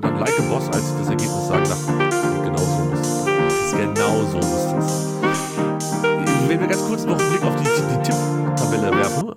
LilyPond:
<<
  \new Staff \with { instrumentName = "Alto saxophone" } { \time 4/4 \key bes \major \tempo 4 = 130 r8 bes'16 r2 r8 g'16 r8 | r16 g'16 f'16 f'16 r2 g'4 | r8 bes'16 r2 r8 g'16 r8 | r4 bes'16 r16 g'16 r4. r16 g'16 g'16 |
r8 bes'16 r2 r8 g'16 r8 | }
  \new Staff \with { instrumentName = "Analog synth pad" } { \time 4/4 \key bes \major << { <d f'>1~ | <d f'>1 | <ees g'>1~ | <ees g'>1 |
<d f'>1 | } \\ { bes1~ | bes1 | c'1 | bes1~ |
bes1 | } >> }
  \new Staff \with { instrumentName = "Grand piano" } { \clef bass \time 4/4 \key bes \major <d f bes d'>16 r8 <d f bes g'>8. <d f bes f'>8. <d f bes d'>4 <d f bes d'>16 r8 | <d f bes d'>16 r8 <d f bes g'>8. <d f bes f'>8. <d f bes d'>4 <d f bes d'>16 r8 | <ees g c' ees'>16 r8 <ees g c' g'>8. <ees g c' f'>8. <ees g c' ees'>4 <ees g c' ees'>16 r8 | <ees g bes ees'>16 r8 <ees g bes g'>8. <ees g bes f'>8. <ees g bes ees'>4 <ees g bes ees'>16 r8 |
<d f bes d'>16 r8 <d f bes g'>8. <d f bes f'>8. <d f bes d'>4 <d f bes d'>16 r8 | }
  \new DrumStaff \with { instrumentName = "Drums" } \drummode { \time 4/4 r8 hho8 r8 hho8 r8 hho8 r8 hho8 | r8 hho8 r8 hho8 r8 hho8 r8 hho8 | r8 hho8 r8 hho8 r8 hho8 r8 hho8 | r8 hho8 r8 hho8 r8 hho8 r8 hho8 |
r8 hho8 r8 hho8 r8 hho8 r8 hho8 | }
>>